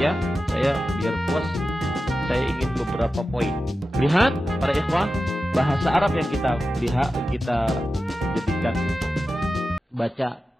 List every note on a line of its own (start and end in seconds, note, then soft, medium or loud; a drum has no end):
0.00 0.41 F2 medium
0.00 0.14 D#3 medium
0.00 0.33 F3 medium
0.00 0.33 A#3 medium
0.00 0.33 D#4 medium
0.00 0.37 F4 medium
0.00 0.33 G#4 medium
0.09 0.20 G#3 soft
0.09 0.21 C4 soft
0.09 0.21 G4 soft
0.21 0.38 D#3 medium
0.21 0.41 F3 medium
0.21 0.38 G#3 medium
0.21 0.38 C4 medium
0.21 0.39 G4 medium
0.21 kick medium
0.21 closed hi-hat medium
0.21 shekere soft
0.35 0.48 G#4 medium
0.35 kick medium
0.35 closed hi-hat medium
0.35 high conga medium
0.48 0.71 D#2 medium
0.48 0.98 G#4 medium
0.48 kick medium
0.48 closed hi-hat medium
0.48 high conga medium
0.48 shekere medium
0.63 snare medium
0.63 low conga medium
0.74 0.91 D#3 medium
0.74 0.91 G#3 medium
0.74 0.91 C4 medium
0.74 0.91 G4 medium
0.74 closed hi-hat medium
0.74 high conga medium
0.74 low conga medium
0.74 shekere soft
0.89 1.00 F2 medium
0.89 0.98 G3 medium
0.89 kick medium
0.89 closed hi-hat medium
1.01 1.11 F3 medium
1.01 1.20 F3 medium
1.01 1.11 A#3 medium
1.01 1.11 D#4 medium
1.01 1.12 A#4 medium
1.01 1.59 A#4 medium
1.01 closed hi-hat medium
1.01 shekere medium
1.15 1.39 F2 medium
1.27 1.44 D#3 medium
1.27 1.38 F3 medium
1.27 1.44 G#3 medium
1.27 1.38 A#3 medium
1.27 1.44 C4 medium
1.27 1.38 D#4 medium
1.27 1.45 G4 medium
1.27 1.38 G#4 medium
1.27 snare medium
1.27 closed hi-hat medium
1.27 high conga medium
1.27 shekere soft
1.42 1.53 F2 medium
1.42 1.51 D#3 medium
1.42 snare soft
1.54 1.67 C2 medium
1.54 1.64 F3 medium
1.54 1.65 A#3 medium
1.54 1.65 D#4 medium
1.54 1.65 G4 medium
1.54 2.09 G#4 loud
1.54 closed hi-hat medium
1.54 shekere medium
1.69 1.87 D#3 medium
1.69 muted fingered electric bass stroke soft
1.69 high conga medium
1.81 1.93 F2 medium
1.81 1.98 D#3 medium
1.81 2.08 F3 medium
1.81 1.98 G#3 medium
1.81 2.08 A#3 medium
1.81 2.09 D#4 medium
1.81 1.98 G4 medium
1.81 2.09 G#4 medium
1.81 muted clean electric guitar stroke medium
1.81 snare soft
1.81 closed hi-hat medium
1.81 high conga medium
1.81 low conga medium
1.81 shekere soft
1.95 muted fingered electric bass stroke soft
1.95 snare medium
1.95 closed hi-hat soft
2.07 2.54 C2 loud
2.07 2.18 C3 loud
2.07 2.24 D#3 medium
2.07 2.24 A#3 medium
2.07 2.24 C4 medium
2.07 2.24 G4 medium
2.07 2.59 A#4 loud
2.07 kick medium
2.07 closed hi-hat medium
2.07 shekere medium
2.22 2.40 D#3 medium
2.22 high conga medium
2.34 2.51 D#3 soft
2.34 2.51 A#3 medium
2.34 2.51 G4 medium
2.34 kick medium
2.34 snare soft
2.34 closed hi-hat medium
2.34 shekere soft
2.48 kick medium
2.48 closed hi-hat medium
2.48 high conga medium
2.61 2.84 A#1 medium
2.61 2.80 C3 medium
2.61 3.11 G4 medium
2.61 kick medium
2.61 closed hi-hat medium
2.61 high conga medium
2.61 shekere medium
2.76 snare medium
2.87 3.04 D#3 medium
2.87 3.04 A#3 medium
2.87 3.04 G4 medium
2.87 muted clean electric guitar stroke medium
2.87 closed hi-hat soft
2.87 high conga medium
2.87 low conga medium
2.87 shekere soft
3.01 3.13 C2 medium
3.01 kick medium
3.14 3.34 F3 medium
3.14 closed hi-hat medium
3.14 shekere medium
3.28 3.52 C2 medium
3.40 3.57 D#3 medium
3.40 3.60 D#3 medium
3.40 3.69 F3 medium
3.40 3.57 A#3 medium
3.40 3.69 A#3 medium
3.40 3.57 C4 medium
3.40 3.70 D#4 medium
3.40 3.58 G4 medium
3.40 3.70 G4 medium
3.40 snare medium
3.40 closed hi-hat soft
3.40 high conga medium
3.40 shekere soft
3.55 3.66 C2 medium
3.67 3.80 G2 medium
3.67 closed hi-hat medium
3.67 shekere medium
3.82 muted fingered electric bass stroke soft
3.82 high conga medium
3.93 4.06 C2 medium
3.93 4.10 D#3 medium
3.93 4.14 F3 medium
3.93 4.10 A#3 medium
3.93 4.11 C4 medium
3.93 4.11 G4 medium
3.93 closed hi-hat soft
3.93 low conga medium
3.93 shekere soft
4.09 snare medium
4.20 4.67 F2 loud
4.20 4.37 D#3 medium
4.20 4.40 D#3 medium
4.20 4.58 F3 medium
4.20 4.37 G#3 medium
4.20 4.59 A#3 medium
4.20 4.37 C4 medium
4.20 4.59 D#4 medium
4.20 4.37 G4 medium
4.20 4.59 G#4 medium
4.20 kick medium
4.20 closed hi-hat medium
4.20 shekere medium
4.36 high conga medium
4.46 4.63 D#3 medium
4.46 4.66 F3 medium
4.46 4.64 G#3 medium
4.46 4.64 C4 medium
4.46 4.64 G4 medium
4.46 4.55 G#4 medium
4.46 kick medium
4.46 closed hi-hat soft
4.46 shekere soft
4.61 5.04 G#4 loud
4.61 kick medium
4.61 closed hi-hat medium
4.61 high conga medium
4.74 4.98 D#2 medium
4.74 kick medium
4.74 closed hi-hat medium
4.74 high conga medium
4.74 shekere medium
4.89 snare medium
4.89 low conga medium
4.99 5.16 D#3 medium
4.99 5.17 G#3 medium
4.99 5.17 C4 medium
4.99 5.17 G4 medium
4.99 5.55 C5 loud
4.99 closed hi-hat soft
4.99 high conga medium
4.99 low conga medium
4.99 shekere soft
5.14 5.26 F2 medium
5.14 5.24 G3 medium
5.14 kick medium
5.14 closed hi-hat medium
5.27 5.46 F3 medium
5.27 5.38 F3 medium
5.27 5.38 A#3 medium
5.27 5.38 D#4 medium
5.27 5.38 G#4 medium
5.27 closed hi-hat medium
5.27 shekere medium
5.42 5.65 F2 medium
5.53 5.70 D#3 medium
5.53 5.64 F3 medium
5.53 5.70 G#3 medium
5.53 5.65 A#3 medium
5.53 5.65 D#4 medium
5.53 5.65 G#4 medium
5.53 muted clean electric guitar stroke medium
5.53 snare medium
5.53 closed hi-hat medium
5.53 high conga medium
5.53 shekere soft
5.57 6.05 G#4 medium
5.68 5.79 F2 medium
5.68 5.77 D#3 medium
5.68 snare soft
5.80 5.93 C2 medium
5.80 5.91 F3 medium
5.80 5.91 A#3 medium
5.80 5.91 D#4 medium
5.80 5.91 G4 medium
5.80 snare soft
5.80 closed hi-hat medium
5.80 shekere medium
5.94 6.14 D#3 medium
5.94 muted fingered electric bass stroke soft
5.94 high conga medium
6.06 6.19 F2 medium
6.06 6.23 D#3 medium
6.06 6.35 F3 medium
6.06 6.24 G#3 medium
6.06 6.35 A#3 medium
6.06 6.24 C4 medium
6.06 6.35 D#4 medium
6.06 6.24 G4 medium
6.06 6.36 G#4 medium
6.06 6.35 G#4 medium
6.06 closed hi-hat medium
6.06 high conga medium
6.06 low conga medium
6.06 shekere soft
6.21 muted fingered electric bass stroke soft
6.21 snare medium
6.21 closed hi-hat medium
6.33 6.80 C2 loud
6.33 6.44 C3 medium
6.33 6.50 D#3 medium
6.33 6.51 C4 medium
6.33 6.51 G4 medium
6.33 6.88 G4 medium
6.33 muted clean electric guitar stroke medium
6.33 kick medium
6.33 closed hi-hat medium
6.33 shekere medium
6.48 6.67 D#3 medium
6.48 high conga medium
6.59 6.77 D#3 medium
6.59 6.77 A#3 medium
6.59 6.77 C4 medium
6.59 6.77 G4 medium
6.59 kick medium
6.59 closed hi-hat medium
6.59 shekere soft
6.75 snare soft
6.75 closed hi-hat medium
6.75 high conga medium
6.87 7.11 A#1 medium
6.87 7.07 C3 medium
6.87 kick medium
6.87 closed hi-hat medium
6.87 high conga medium
6.87 shekere medium
7.02 snare medium
7.02 low conga medium
7.14 7.30 D#3 medium
7.14 7.31 A#3 medium
7.14 7.31 C4 medium
7.14 7.31 G4 medium
7.14 closed hi-hat medium
7.14 high conga medium
7.14 low conga medium
7.14 shekere soft
7.28 7.39 C2 medium
7.28 kick medium
7.41 7.60 C3 medium
7.41 closed hi-hat medium
7.41 shekere medium
7.55 7.78 C2 medium
7.67 7.84 D#3 medium
7.67 7.87 D#3 medium
7.67 7.96 F3 medium
7.67 7.84 A#3 medium
7.67 7.96 A#3 medium
7.67 7.84 C4 medium
7.67 7.97 D#4 medium
7.67 7.84 G4 medium
7.67 7.97 G4 medium
7.67 snare medium
7.67 closed hi-hat medium
7.67 high conga medium
7.67 shekere soft
7.82 7.93 C2 medium
7.94 8.07 G2 medium
7.94 8.45 A#4 medium
7.94 kick medium
7.94 closed hi-hat medium
7.94 shekere medium
8.08 muted fingered electric bass stroke soft
8.08 snare medium
8.08 high conga medium
8.21 8.34 C2 medium
8.21 8.37 D#3 medium
8.21 8.40 F3 medium
8.21 8.37 A#3 medium
8.21 8.38 C4 medium
8.21 8.38 G4 medium
8.21 closed hi-hat soft
8.21 high conga medium
8.21 low conga medium
8.21 shekere soft
8.36 muted fingered electric bass stroke soft
8.36 snare medium
8.47 8.94 F2 loud
8.47 8.61 D#3 medium
8.47 8.66 D#3 medium
8.47 8.86 F3 medium
8.47 8.61 G#3 medium
8.47 8.86 A#3 medium
8.47 8.60 C4 medium
8.47 8.86 D#4 medium
8.47 8.60 G4 medium
8.47 8.86 G4 medium
8.47 8.72 C5 medium
8.47 kick medium
8.47 closed hi-hat medium
8.47 shekere medium
8.61 8.74 G#3 soft
8.61 8.74 C4 soft
8.61 8.74 G4 soft
8.61 high conga medium
8.75 8.94 F3 medium
8.75 8.91 G#3 medium
8.75 8.91 C4 medium
8.75 8.91 G4 medium
8.75 9.24 C5 medium
8.75 kick medium
8.75 snare soft
8.75 closed hi-hat soft
8.75 shekere soft
8.89 kick medium
8.89 closed hi-hat medium
8.89 high conga medium
9.01 9.24 D#2 medium
9.01 kick medium
9.01 closed hi-hat medium
9.01 high conga medium
9.01 shekere medium
9.16 snare medium
9.16 low conga medium
9.27 9.44 D#3 medium
9.27 9.45 G#3 medium
9.27 9.45 G4 medium
9.27 9.78 D#5 loud
9.27 closed hi-hat medium
9.27 high conga medium
9.27 low conga medium
9.27 shekere soft
9.42 9.53 F2 medium
9.42 9.51 G3 medium
9.42 kick medium
9.42 closed hi-hat medium
9.55 9.73 F3 medium
9.55 9.65 F3 medium
9.55 9.65 A#3 medium
9.55 9.65 D#4 medium
9.55 9.65 G4 medium
9.55 closed hi-hat medium
9.55 shekere medium
9.70 9.78 F2 medium